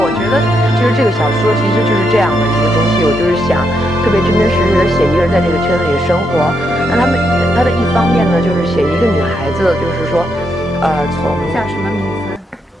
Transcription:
0.00 0.21 G2 medium
0.00 0.17 A#3 medium
0.00 0.18 A#3 medium
0.00 0.13 E4 medium
0.00 0.17 E4 medium
0.00 0.21 E4 medium
0.00 0.15 G4 medium
0.00 0.16 G4 medium
0.00 0.17 G4 medium
0.00 0.21 A#4 medium
0.00 0.17 A#5 medium
0.00 0.17 E6 medium
0.15 1.04 A1 medium
0.15 1.03 A2 medium
0.15 3.31 A2 medium
0.15 3.28 A3 medium
0.15 6.29 A3 medium
0.15 0.40 C4 medium
0.15 1.12 F4 loud
0.15 1.17 F4 medium
0.15 3.24 F4 medium
0.15 6.25 F4 medium
0.15 0.40 C5 medium
0.15 2.98 C6 medium
0.15 0.40 A6 medium
0.42 0.66 A3 medium
0.42 0.66 A4 medium
0.42 0.66 F6 medium
0.65 2.79 C4 medium
0.65 0.91 C4 medium
0.65 0.91 C5 medium
0.65 0.90 A6 medium
0.90 1.15 A3 medium
0.90 1.16 A4 medium
0.90 1.15 F6 medium
1.14 2.16 A1 medium
1.14 2.15 A2 medium
1.14 1.40 C4 medium
1.14 2.28 D4 loud
1.14 2.28 D4 medium
1.14 2.27 A4 medium
1.14 1.40 C5 medium
1.14 1.40 A6 medium
1.41 1.71 A3 medium
1.41 1.71 A4 medium
1.41 1.70 F6 medium
1.69 2.00 C4 medium
1.69 4.74 F4 medium
1.69 2.00 C5 medium
1.69 2.00 A6 medium
1.99 2.29 A3 medium
1.99 2.29 A4 medium
1.99 2.28 F6 medium
2.28 3.17 A1 medium
2.28 3.17 A2 medium
2.28 2.54 C4 medium
2.28 4.23 A4 medium
2.28 2.54 C5 medium
2.28 3.27 D5 loud
2.28 3.01 D5 medium
2.28 2.53 A6 medium
2.54 2.81 A3 medium
2.54 2.81 A4 medium
2.54 2.80 F6 medium
2.80 3.74 C4 medium
2.80 3.05 C4 medium
2.80 3.04 C5 medium
2.80 3.05 A6 medium
3.04 3.27 A3 medium
3.04 3.28 A4 medium
3.04 3.28 F6 medium
3.28 6.25 F1 medium
3.28 6.28 F2 medium
3.28 6.25 F2 medium
3.28 4.19 A3 medium
3.28 5.31 F4 medium
3.28 5.23 C5 medium
3.28 3.72 C5 medium
3.28 5.28 C5 loud
3.28 4.19 A5 medium
3.28 3.71 C6 medium
3.74 4.23 B4 medium
3.74 4.23 D6 medium
4.22 4.73 G3 medium
4.22 5.30 G3 medium
4.22 5.25 A4 medium
4.22 5.26 A4 medium
4.22 5.25 C6 medium
4.22 5.26 C6 medium
4.74 6.28 F3 medium
4.74 8.65 F4 medium
5.27 6.13 F3 medium
5.27 6.26 A4 medium
5.27 6.33 A4 medium
5.27 6.12 A4 medium
5.27 6.26 F5 medium
5.27 6.26 C6 medium
6.28 9.30 F1 medium
6.28 9.29 F2 medium
6.28 9.37 F2 medium
6.28 8.27 A3 medium
6.28 6.81 A3 medium
6.28 9.33 B3 medium
6.28 7.31 D4 medium
6.28 10.32 G4 medium
6.28 9.33 D5 medium
6.28 7.77 F5 medium
6.28 7.77 F5 loud
6.28 6.79 D6 medium
6.28 7.30 F6 medium
6.79 7.29 G3 medium
6.79 7.30 E6 medium
7.28 7.83 F3 medium
7.28 8.32 F4 medium
7.28 8.30 G4 soft
7.28 8.03 D6 medium
7.28 7.81 F6 medium
7.80 8.34 E3 medium
7.80 9.38 D4 soft
7.80 8.31 G5 medium
7.80 8.30 D6 medium
8.31 8.85 F3 medium
8.31 9.32 G3 medium
8.31 9.85 G4 soft
8.31 9.34 A4 medium
8.31 8.82 B5 medium
8.31 9.31 D6 medium
8.82 9.34 G3 medium
8.82 9.37 B3 soft
8.82 9.30 E5 medium
8.82 9.35 E5 medium
8.82 10.34 C6 medium
9.33 10.36 E1 medium
9.33 10.36 E2 medium
9.33 10.41 E2 medium
9.33 9.84 G3 soft
9.33 10.07 G3 soft
9.33 10.37 C4 soft
9.33 10.08 G4 soft
9.33 10.34 B4 soft
9.33 10.88 D5 medium
9.33 10.89 D5 medium
9.33 10.37 B5 soft
9.85 12.36 A3 medium
9.85 10.41 E4 soft
9.85 10.41 G4 soft
10.36 11.38 F1 soft
10.36 11.38 F2 soft
10.36 11.45 F2 soft
10.36 11.36 F3 soft
10.36 12.36 A3 soft
10.36 12.36 F4 soft
10.36 10.88 A4 medium
10.36 10.85 A4 soft
10.36 12.36 A5 soft
10.36 11.39 D6 soft
10.88 11.93 D4 soft
10.88 11.93 F4 soft
10.88 11.40 A4 soft
10.88 11.44 A4 soft
10.88 11.42 C5 soft
10.88 11.40 C5 medium
11.39 12.36 G1 soft
11.39 12.36 G2 soft
11.39 11.92 E3 soft
11.39 11.94 G4 soft
11.39 12.36 G4 soft
11.39 12.36 B4 soft
11.39 12.36 B4 medium
11.39 12.36 D6 soft
11.94 12.36 D3 soft
11.94 12.36 D4 soft
11.94 12.36 F4 soft

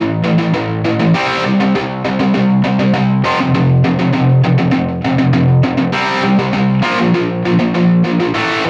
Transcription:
0.00 0.21 A2 medium
0.00 0.22 E3 medium
0.24 0.38 A2 medium
0.24 0.37 E3 medium
0.39 0.53 A2 medium
0.39 0.53 E3 medium
0.54 0.81 A2 medium
0.54 0.81 E3 medium
0.85 0.99 A2 medium
0.85 0.98 E3 medium
1.00 1.14 A2 medium
1.00 1.14 E3 medium
1.14 1.42 C3 loud
1.14 1.43 G3 loud
1.14 1.43 C4 loud
1.44 1.60 C3 medium
1.44 1.59 G3 medium
1.61 1.74 C3 medium
1.61 1.75 G3 medium
1.75 2.02 C3 medium
1.75 2.02 G3 medium
2.05 2.19 C3 medium
2.05 2.18 G3 medium
2.20 2.33 C3 medium
2.20 2.34 G3 medium
2.34 2.61 C3 medium
2.34 2.62 G3 medium
2.64 2.79 C3 medium
2.64 2.78 G3 medium
2.79 2.92 C3 medium
2.79 2.93 G3 medium
2.94 3.21 C3 medium
2.94 3.21 G3 medium
3.24 3.37 F2 medium
3.24 3.38 C3 medium
3.24 3.38 F3 loud
3.40 3.53 F2 medium
3.40 3.54 C3 medium
3.54 3.81 F2 medium
3.54 3.82 C3 medium
3.85 3.98 F2 medium
3.85 3.98 C3 medium
3.99 4.12 F2 medium
3.99 4.13 C3 medium
4.13 4.41 F2 medium
4.13 4.41 C3 medium
4.44 4.58 F2 medium
4.44 4.57 C3 medium
4.58 4.70 F2 medium
4.58 4.71 C3 medium
4.72 5.00 F2 medium
4.72 5.01 C3 medium
5.05 5.18 F2 medium
5.05 5.17 C3 medium
5.18 5.32 F2 medium
5.18 5.33 C3 medium
5.33 5.61 F2 medium
5.33 5.61 C3 medium
5.64 5.77 F2 medium
5.64 5.77 C3 medium
5.78 5.94 F2 medium
5.78 5.92 C3 medium
5.93 6.22 C3 medium
5.93 6.22 G3 medium
5.93 6.22 C4 loud
6.24 6.38 C3 medium
6.24 6.38 G3 medium
6.39 6.52 C3 medium
6.39 6.52 G3 medium
6.53 6.81 C3 medium
6.53 6.81 G3 medium
6.82 6.97 A#2 medium
6.82 6.97 F3 medium
6.82 6.97 A#3 loud
6.99 7.13 A#2 medium
6.99 7.14 F3 medium
7.14 7.42 A#2 medium
7.14 7.42 F3 medium
7.45 7.58 A#2 medium
7.45 7.58 F3 medium
7.59 7.73 A#2 medium
7.59 7.74 F3 medium
7.74 8.02 A#2 medium
7.74 8.02 F3 loud
8.04 8.19 A#2 medium
8.04 8.19 F3 medium
8.20 8.34 A#2 medium
8.20 8.35 F3 medium
8.34 8.63 A2 medium
8.34 8.63 E3 loud
8.34 8.63 A3 medium
8.64 8.70 A2 medium
8.64 8.70 E3 medium

